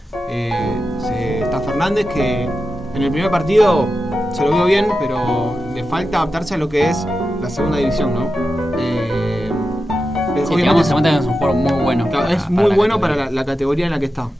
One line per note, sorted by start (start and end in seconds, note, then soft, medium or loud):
0.13 0.49 F4 medium
0.13 0.48 C#5 medium
0.51 0.99 B4 medium
0.51 0.98 G#5 medium
0.59 2.14 C#2 soft
0.59 1.25 C#3 soft
0.65 2.17 F#3 soft
0.65 2.19 B3 medium
1.03 1.39 B4 soft
1.03 1.42 F#5 medium
1.26 2.15 C#3 soft
1.26 2.17 D#3 soft
1.26 2.18 G#3 soft
1.41 1.65 F#4 medium
1.41 1.64 D#5 medium
1.68 2.03 F4 soft
1.68 2.03 C#5 medium
2.06 2.18 F4 medium
2.06 2.17 C#5 medium
2.15 3.70 C#2 soft
2.15 2.93 C#3 soft
2.15 3.69 F#3 soft
2.20 3.73 B3 soft
2.20 2.42 F#4 medium
2.20 2.42 D#5 medium
2.46 3.18 F4 medium
2.46 3.18 C#5 medium
2.94 3.71 C#3 soft
2.94 3.72 D#3 soft
2.94 3.73 G#3 soft
3.24 3.58 F4 medium
3.24 3.58 C#5 medium
3.60 4.08 B4 medium
3.60 4.13 G#5 loud
3.67 5.23 G#2 soft
3.71 5.25 F#3 soft
3.71 5.27 G#3 soft
3.78 5.23 B3 medium
4.12 4.36 A#4 medium
4.12 4.35 F#5 medium
4.38 4.44 A#4 medium
4.38 4.43 F#5 medium
4.52 4.74 D#5 medium
4.52 4.76 A#5 medium
4.77 4.88 B4 medium
4.77 4.89 G#5 medium
4.89 5.13 D#5 medium
4.89 5.12 B5 medium
5.16 5.27 B4 medium
5.16 5.26 G#5 medium
5.23 6.79 C#3 soft
5.23 6.79 B3 soft
5.23 6.81 D#4 soft
5.27 6.81 F#4 soft
5.27 6.39 B4 medium
5.27 6.38 F#5 medium
5.89 6.80 C#4 soft
5.89 6.81 G#4 soft
6.80 7.14 F#2 medium
6.80 7.13 A#3 medium
6.80 7.06 F5 medium
6.80 7.04 G#5 medium
7.07 7.57 A#4 medium
7.07 7.59 F5 medium
7.19 7.46 F#3 medium
7.19 7.46 G#3 soft
7.19 7.46 A#3 soft
7.19 7.46 F4 medium
7.57 7.91 C#2 medium
7.57 7.91 F3 medium
7.57 8.31 A#4 medium
7.57 7.63 C#5 medium
7.83 8.19 D#5 medium
7.98 8.23 F#3 medium
7.98 8.23 G#3 soft
7.98 8.23 A#3 soft
7.98 8.24 F4 medium
8.20 8.33 D#5 medium
8.34 8.68 E2 medium
8.34 9.08 G4 medium
8.34 8.60 C#5 medium
8.58 8.72 B4 medium
8.73 9.00 G3 medium
8.73 9.00 D4 soft
8.73 9.00 E4 medium
8.73 8.91 D5 medium
8.92 8.98 B4 medium
8.97 9.02 C#5 medium
9.10 9.45 A1 medium
9.10 9.85 G4 medium
9.10 9.70 B4 medium
9.50 9.77 G3 medium
9.50 9.76 A3 soft
9.50 9.77 B3 soft
9.50 9.77 C#4 soft
9.50 9.77 F#4 medium
9.89 10.22 D2 medium
9.89 10.14 F#5 medium
9.89 9.95 A5 medium
10.15 10.88 C#5 medium
10.15 10.62 F#5 medium
10.27 10.54 F#3 soft
10.27 10.54 C#4 soft
10.27 10.54 D4 soft
10.27 10.54 E4 medium
10.66 10.99 A1 medium
10.66 10.99 C#3 medium
10.66 11.39 F#4 medium
10.66 10.92 D5 medium
10.90 11.27 F#5 medium
11.03 11.30 F#3 soft
11.03 11.30 C#4 soft
11.03 11.30 D4 soft
11.03 11.30 E4 medium
11.28 11.42 F#5 medium
11.42 11.75 F2 medium
11.42 11.75 F3 medium
11.42 12.16 G#4 medium
11.42 11.68 D#5 medium
11.66 11.80 C#5 medium
11.79 12.07 F3 medium
11.79 12.07 G#3 soft
11.79 12.07 D#4 medium
11.79 12.04 F5 medium
12.05 12.10 D#5 medium
12.19 12.27 A#1 medium
12.19 12.27 G#4 medium
12.19 12.27 D5 medium